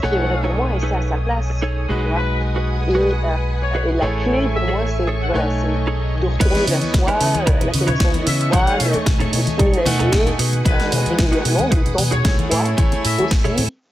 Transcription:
Already playing: string machine C#5 D#6
0.03 fingered electric bass B1, grand piano A3 D#4 C#5 G#5, clean electric guitar D#4 G#4 A4 C#5, trumpet section F#5, string machine G#5
0.43 clean electric guitar D#4 G#4 A4 C#5
0.83 clean electric guitar D#4 G#4 A4 B4
1.50 muted clean electric guitar stroke
1.62 clean electric guitar D#4 G#4 A4 C#5
1.89 fingered electric bass B1, grand piano G#3 D#4 F#4 B4, clean electric guitar F#4 G#4 B4, string machine B4 F#5 D#6
2.16 trumpet section B4
2.56 clean electric guitar F#4 G#4 B4
2.95 clean electric guitar F#4 G#4 B4
3.62 trumpet section C#5, muted clean electric guitar stroke
3.75 clean electric guitar F#4 G#4 B4
4.01 fingered electric bass A1, grand piano A3 E4 C#5 G#5, string machine A3 E5 C#6, clean electric guitar G#4 A4 C#5
4.55 trumpet section E5
4.68 clean electric guitar G#4 A4 C#5
5.07 clean electric guitar G#4 A4 C#5
5.22 trumpet section F#5
5.34 fingered electric bass B1, grand piano A3 D#4 C#5 G#5, string machine D#5, trumpet section F#5
5.75 muted clean electric guitar stroke
5.87 clean electric guitar D#4 G#4 A4 C#5
6.40 fingered electric bass C#2, grand piano E3 B3 C#5 D#5, clean electric guitar D#4 E4 B4 C#5, string machine B4 D#5 C#6, trumpet section B4, kick, closed hi-hat, crash, high conga
6.55 snare, closed hi-hat, muted conga
6.67 fingered electric bass C#3, open hi-hat
6.81 muted fingered electric bass stroke, closed hi-hat, high conga
6.94 fingered electric bass C#2, kick, snare, closed hi-hat, muted conga
7.08 clean electric guitar D#4 E4 B4 C#5, closed hi-hat
7.20 fingered electric bass C#3, open hi-hat, muted conga
7.35 closed hi-hat, high conga
7.46 fingered electric bass C#2, clean electric guitar D#4 E4 B4 C#5, kick, closed hi-hat
7.61 closed hi-hat, muted conga, low conga
7.74 fingered electric bass C#3, open hi-hat, high conga
7.87 clean electric guitar D#4 E4 B4 C#5, trumpet section C#5, closed hi-hat, muted conga, low conga
8.00 fingered electric bass C#2, grand piano E3 B3 C#5 D#5, kick, snare, closed hi-hat
8.14 closed hi-hat, high conga
8.27 fingered electric bass C#3, trumpet section E5, open hi-hat, muted conga
8.41 trumpet section E5, closed hi-hat
8.52 fingered electric bass B1, grand piano A3 D#4 C#5 G#5, string machine A3 G#5, clean electric guitar D#4 G#4 A4 C#5, trumpet section F#5, kick, closed hi-hat, muted conga, high conga
8.67 closed hi-hat
8.80 fingered electric bass B2, open hi-hat
8.93 muted fingered electric bass stroke, closed hi-hat, muted conga, high conga
9.06 fingered electric bass B1, kick, snare, closed hi-hat
9.20 clean electric guitar D#4 G#4 A4 C#5, closed hi-hat, muted conga, low conga
9.33 fingered electric bass B2, open hi-hat
9.47 closed hi-hat, high conga
9.59 fingered electric bass B1, clean electric guitar D#4 G#4 A4 C#5, kick, closed hi-hat, muted conga
9.74 closed hi-hat
9.85 fingered electric bass B2, grand piano A3 D#4 F#5 G#5, open hi-hat, muted conga, high conga
9.99 clean electric guitar D#4 G#4 A4 D#5, closed hi-hat, low conga
10.12 fingered electric bass B1, kick, snare, closed hi-hat
10.26 closed hi-hat, muted conga, high conga, low conga
10.39 fingered electric bass B2, clean electric guitar D#4 F#4 G#4 B4, string machine B4 F#5 D#6, open hi-hat
10.53 closed hi-hat, muted conga
10.65 fingered electric bass B1, grand piano G#3 D#4 F#4 B4, trumpet section B4, kick, closed hi-hat, high conga
10.80 snare, closed hi-hat
10.92 fingered electric bass B2, open hi-hat, muted conga
11.06 muted fingered electric bass stroke, closed hi-hat, high conga
11.19 fingered electric bass B1, kick, snare, closed hi-hat, muted conga
11.32 clean electric guitar D#4 F#4 G#4 B4, closed hi-hat
11.45 fingered electric bass B2, open hi-hat
11.59 closed hi-hat, muted conga, high conga
11.71 fingered electric bass B1, clean electric guitar D#4 F#4 G#4 B4, kick, closed hi-hat
11.86 closed hi-hat, muted conga, low conga
11.98 fingered electric bass B2, open hi-hat, high conga
12.11 clean electric guitar D#4 F#4 G#4 C#5, trumpet section C#5, closed hi-hat, low conga
12.24 fingered electric bass B1, grand piano A3 E4 G#4 C#5, kick, snare, closed hi-hat, muted conga
12.39 closed hi-hat, high conga
12.50 fingered electric bass A2, clean electric guitar E4 G#4 A4 C#5, string machine C#5 G#5 E6, open hi-hat, muted conga
12.65 closed hi-hat
12.77 fingered electric bass A1, grand piano A3 E4 C#5 G#5, kick, closed hi-hat, high conga
12.92 closed hi-hat, muted conga
13.05 fingered electric bass A2, trumpet section E5, open hi-hat
13.18 muted fingered electric bass stroke, closed hi-hat, muted conga, high conga
13.31 fingered electric bass A1, kick, snare, closed hi-hat
13.44 clean electric guitar E4 G#4 A4 C#5, closed hi-hat, low conga
13.58 fingered electric bass A2, open hi-hat, muted conga

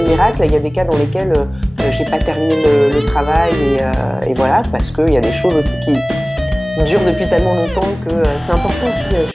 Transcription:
Already playing: lead electric guitar A4
0.06 upright bass E1, overdriven electric guitar E2 C#3, snare, closed hi-hat
0.33 upright bass G1, overdriven electric guitar E2 C#3, closed hi-hat
0.48 upright bass D2, overdriven electric guitar E2 B2, kick, snare, closed hi-hat
0.77 upright bass E1, closed hi-hat
0.91 upright bass A1, overdriven electric guitar E2 C#3, snare, closed hi-hat
1.19 upright bass C2, overdriven electric guitar E2 C#3, closed hi-hat
1.35 upright bass C2, overdriven electric guitar C3 G3, kick, closed hi-hat
1.63 upright bass E2, kick, closed hi-hat
1.78 upright bass A#1, overdriven electric guitar C3 A3, lead electric guitar E5, snare, closed hi-hat
2.06 upright bass C2, overdriven electric guitar C3 A3, lead electric guitar D5, closed hi-hat
2.21 upright bass G2, overdriven electric guitar C3 G3, kick, closed hi-hat
2.49 lead electric guitar C5, closed hi-hat
2.64 upright bass A2, overdriven electric guitar C3 A3, snare, closed hi-hat
2.92 upright bass A#2, overdriven electric guitar C3 A3, lead electric guitar A4, closed hi-hat
3.07 upright bass B1, overdriven electric guitar B2 F#3, kick, closed hi-hat
3.35 upright bass D#2, kick, closed hi-hat
3.50 upright bass B1, overdriven electric guitar B2 G#3, lead electric guitar G4, snare, closed hi-hat
3.78 upright bass D#2, overdriven electric guitar B2 G#3, closed hi-hat
3.93 upright bass A1, overdriven electric guitar B2 F#3, kick, snare, closed hi-hat
4.21 upright bass B1, closed hi-hat
4.36 upright bass E2, overdriven electric guitar B2 G#3, snare, closed hi-hat
4.64 upright bass D#2, overdriven electric guitar B2 G#3, closed hi-hat
4.79 upright bass E1, overdriven electric guitar E2 B2, kick, snare, closed hi-hat
5.07 upright bass G1, kick, closed hi-hat
5.22 upright bass D2, overdriven electric guitar E2 C#3, lead electric guitar E5, snare, closed hi-hat
5.50 upright bass E1, overdriven electric guitar E2 C#3, lead electric guitar D5, closed hi-hat
5.66 upright bass B1, overdriven electric guitar E2 B2, lead electric guitar D5, kick, closed hi-hat
5.94 lead electric guitar E5, closed hi-hat
6.09 upright bass C2, overdriven electric guitar E2 C#3, snare, closed hi-hat
6.37 upright bass D2, overdriven electric guitar E2 C#3, lead electric guitar D#5, closed hi-hat
6.52 upright bass B1, overdriven electric guitar B2 F#3, kick, closed hi-hat
6.80 upright bass D#2, kick, closed hi-hat
6.95 upright bass B1, overdriven electric guitar B2 G#3, snare, closed hi-hat
7.23 upright bass D#2, overdriven electric guitar B2 G#3, closed hi-hat
7.38 upright bass A1, overdriven electric guitar B2 F#3, kick, closed hi-hat
7.67 upright bass B1, closed hi-hat
7.81 upright bass E2, overdriven electric guitar B2 G#3, snare, closed hi-hat
8.09 upright bass G2, overdriven electric guitar B2 G#3, closed hi-hat
8.24 upright bass E1, overdriven electric guitar E2 B2, kick, closed hi-hat
8.52 upright bass G1, kick, closed hi-hat
8.57 lead electric guitar G5
8.68 upright bass D2, overdriven electric guitar E2 C#3, lead electric guitar D5, snare, closed hi-hat
8.87 lead electric guitar E5
8.95 upright bass E1, overdriven electric guitar E2 C#3, closed hi-hat
9.01 lead electric guitar D5
9.10 upright bass B1, overdriven electric guitar E2 B2, kick, snare, closed hi-hat
9.15 lead electric guitar B4

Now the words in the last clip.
miracle, il y a des cas dans lesquels je n'ai pas terminé le, travail et, et voilà, parce qu'il y a des choses aussi qui, dure depuis tellement longtemps que euh, c'est important aussi, euh, je